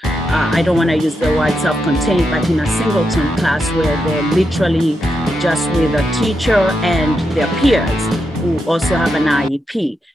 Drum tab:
HH |x-x-x-x-x-x-x-x-|x-x-x-x-x-x-x-x-|x-x-x-x-x-x-x-x-|x-x-x-x-x-x-----|
TB |----x-------x---|----x-------x---|----x-------x---|----x-----------|
SD |----o-------o---|----o-------o---|----o-------o---|----o-------oooo|
BD |o-o-------o-----|o-o---o---o---o-|o---------o-----|o-o---o---o-----|

HH |x-x-x-x-x-x-x-x-|
TB |----x-------x---|
SD |----o-------o---|
BD |o-o-------o-----|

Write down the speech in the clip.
uh, I don't want to use the word self-contained, but in a singleton class where they're literally just with a teacher and their peers who also have an IEP.